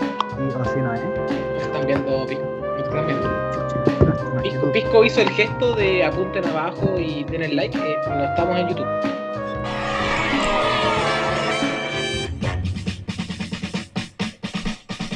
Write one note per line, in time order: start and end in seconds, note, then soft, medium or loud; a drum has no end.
0.00 0.60 C#3 medium
0.00 0.62 G#3 medium
0.00 0.67 G#3 loud
0.00 0.62 B3 medium
0.00 0.66 B3 medium
0.00 0.62 F#4 medium
0.00 0.66 F#4 loud
0.00 0.53 G#4 medium
0.00 0.67 A#4 loud
0.00 0.33 B4 loud
0.00 0.66 B4 loud
0.00 0.67 C#5 loud
0.00 0.53 D#5 medium
0.00 finger snap medium
0.00 snare loud
0.00 muted conga soft
0.29 closed hi-hat medium
0.29 high conga medium
0.29 low conga medium
0.36 0.57 C#5 medium
0.50 closed hi-hat soft
0.56 2.60 C5 medium
0.64 1.08 D2 medium
0.64 3.20 C3 medium
0.64 1.07 D3 medium
0.64 3.19 F3 medium
0.64 1.07 A3 medium
0.64 3.20 C4 medium
0.64 1.07 E4 medium
0.64 1.07 F4 medium
0.64 3.20 G4 medium
0.64 1.08 G4 medium
0.64 1.08 C5 loud
0.64 kick medium
0.64 closed hi-hat medium
0.64 muted conga soft
0.96 closed hi-hat medium
0.96 muted conga soft
0.96 high conga soft
1.16 1.55 D3 medium
1.16 1.56 A3 medium
1.16 1.56 E4 medium
1.16 1.56 F4 medium
1.16 1.56 G4 medium
1.16 1.56 D5 medium
1.16 muted fingered electric bass stroke soft
1.16 kick medium
1.28 1.58 C2 medium
1.28 finger snap medium
1.28 snare loud
1.28 closed hi-hat medium
1.60 2.72 D3 medium
1.60 2.72 A3 medium
1.60 2.73 E4 medium
1.60 2.73 F4 medium
1.60 2.73 G4 medium
1.60 2.73 C5 medium
1.60 closed hi-hat medium
1.60 muted conga soft
1.60 low conga medium
1.81 1.96 D2 medium
1.81 low conga soft
1.92 2.28 D3 medium
1.92 closed hi-hat medium
1.92 muted conga soft
2.12 kick medium
2.27 2.54 D2 medium
2.27 closed hi-hat medium
2.43 high conga medium
2.57 2.86 D2 medium
2.57 muted conga soft
2.61 2.94 D5 medium
2.89 3.07 B1 medium
2.89 3.19 D3 medium
2.89 3.19 A3 medium
2.89 3.19 E4 medium
2.89 3.19 F4 medium
2.89 3.19 G4 medium
2.89 3.19 B4 medium
2.89 3.59 D#5 loud
2.89 high conga medium
2.89 low conga medium
3.11 snare medium
3.21 3.77 C2 medium
3.21 5.77 C3 medium
3.21 4.07 C3 loud
3.21 5.77 G3 medium
3.21 5.78 A#3 medium
3.21 4.07 A#3 medium
3.21 5.77 C4 medium
3.21 4.07 C4 medium
3.21 4.08 D#4 medium
3.21 4.08 C5 loud
3.21 kick loud
3.21 closed hi-hat medium
3.21 muted conga soft
3.54 closed hi-hat medium
3.54 muted conga soft
3.54 high conga medium
3.58 4.21 D5 medium
3.85 finger snap medium
3.85 snare loud
3.85 closed hi-hat medium
3.85 muted conga soft
4.18 4.76 C3 medium
4.18 4.76 A#3 medium
4.18 4.76 D4 medium
4.18 4.76 D#4 medium
4.18 4.77 C5 medium
4.18 closed hi-hat medium
4.18 low conga medium
4.22 5.20 C5 loud
4.22 muted fingered electric bass stroke soft
4.39 4.78 D2 medium
4.39 kick medium
4.39 closed hi-hat soft
4.51 closed hi-hat medium
4.84 5.12 C2 medium
4.84 5.68 C3 medium
4.84 5.68 A#3 medium
4.84 5.69 D4 medium
4.84 5.69 D#4 medium
4.84 5.69 C5 medium
4.84 kick medium
4.84 closed hi-hat medium
5.02 closed hi-hat soft
5.02 high conga medium
5.14 finger snap medium
5.14 snare loud
5.14 closed hi-hat medium
5.14 muted conga soft
5.14 high conga soft
5.19 5.86 A#4 medium
5.45 closed hi-hat medium
5.45 high conga medium
5.45 low conga medium
5.51 5.77 A#1 loud
5.65 kick medium
5.65 closed hi-hat soft
5.79 6.35 C#2 medium
5.79 6.64 C#3 medium
5.79 8.36 C#3 medium
5.79 8.36 E3 medium
5.79 8.36 B3 medium
5.79 6.65 C#4 medium
5.79 6.65 D#4 medium
5.79 6.65 E4 medium
5.79 6.65 B4 loud
5.79 8.36 D#5 medium
5.79 kick loud
5.79 closed hi-hat medium
5.84 6.79 C#5 medium
6.11 kick medium
6.11 closed hi-hat medium
6.11 muted conga soft
6.11 high conga medium
6.43 finger snap medium
6.43 snare loud
6.43 closed hi-hat medium
6.43 muted conga soft
6.75 7.88 C#3 medium
6.75 7.89 C#4 medium
6.75 7.89 D#4 medium
6.75 7.89 E4 medium
6.75 6.86 C5 medium
6.75 muted fingered electric bass stroke soft
6.75 closed hi-hat medium
6.75 muted conga soft
6.75 low conga medium
6.86 7.93 C#5 medium
6.97 7.08 C#2 medium
6.97 kick medium
7.08 closed hi-hat medium
7.28 kick loud
7.42 muted fingered electric bass stroke soft
7.42 closed hi-hat medium
7.42 muted conga soft
7.60 7.73 B1 medium
7.60 closed hi-hat soft
7.60 high conga medium
7.72 finger snap medium
7.72 snare medium
7.72 closed hi-hat medium
7.72 muted conga soft
7.72 high conga medium
7.78 8.06 D#5 loud
8.03 8.34 C#3 medium
8.03 8.35 C#4 medium
8.03 closed hi-hat medium
8.03 muted conga soft
8.03 high conga medium
8.03 low conga medium
8.07 8.39 F#1 loud
8.07 8.35 D#4 medium
8.07 8.35 E4 medium
8.07 8.35 F#4 medium
8.07 8.69 F5 loud
8.23 closed hi-hat soft
8.37 8.93 G#1 medium
8.37 10.94 G#3 medium
8.37 9.23 G#3 medium
8.37 10.93 B3 medium
8.37 9.23 D#4 medium
8.37 10.93 F#4 medium
8.37 9.23 F#4 medium
8.37 9.23 A#4 medium
8.37 9.24 B4 loud
8.37 kick loud
8.37 closed hi-hat medium
8.69 closed hi-hat medium
8.69 high conga medium
8.74 9.39 D#5 loud
9.02 finger snap medium
9.02 snare loud
9.02 closed hi-hat medium
9.02 muted conga soft
9.33 9.91 G#3 medium
9.33 9.91 D#4 medium
9.33 9.91 F#4 medium
9.33 9.92 A#4 medium
9.33 9.92 C#5 medium
9.33 muted fingered electric bass stroke soft
9.33 closed hi-hat medium
9.33 low conga medium
9.38 10.33 C#5 medium
9.55 9.94 B1 medium
9.55 kick medium
9.66 closed hi-hat medium
9.66 muted conga soft
9.98 10.28 A#1 medium
9.98 10.84 G#3 medium
9.98 10.84 D#4 medium
9.98 10.84 F#4 medium
9.98 10.84 A#4 medium
9.98 10.84 C#5 medium
9.98 kick medium
9.98 closed hi-hat medium
10.17 closed hi-hat soft
10.17 high conga medium
10.30 finger snap medium
10.30 snare loud
10.30 closed hi-hat medium
10.30 muted conga soft
10.30 high conga soft
10.35 11.00 D#5 loud
10.61 closed hi-hat medium
10.61 high conga medium
10.61 low conga medium
10.66 10.92 B1 medium
10.84 kick medium
10.95 11.51 D2 medium
10.95 12.27 D3 medium
10.95 11.81 D3 loud
10.95 12.27 F3 medium
10.95 11.81 A3 medium
10.95 12.27 C4 medium
10.95 11.81 E4 medium
10.95 11.81 F4 medium
10.95 11.05 B4 medium
10.95 11.94 E5 medium
10.95 kick loud
10.95 closed hi-hat medium
10.95 muted conga soft
11.04 11.85 C5 loud
11.28 kick medium
11.28 closed hi-hat medium
11.28 high conga medium
11.47 closed hi-hat soft
11.60 finger snap medium
11.60 snare loud
11.60 closed hi-hat medium
11.60 muted conga soft
11.92 12.27 D3 medium
11.92 12.27 A3 medium
11.92 12.27 E4 medium
11.92 12.27 F4 medium
11.92 12.27 G4 medium
11.92 muted fingered electric bass stroke soft
11.92 closed hi-hat medium
11.92 low conga medium
12.13 12.27 D2 medium
12.13 kick loud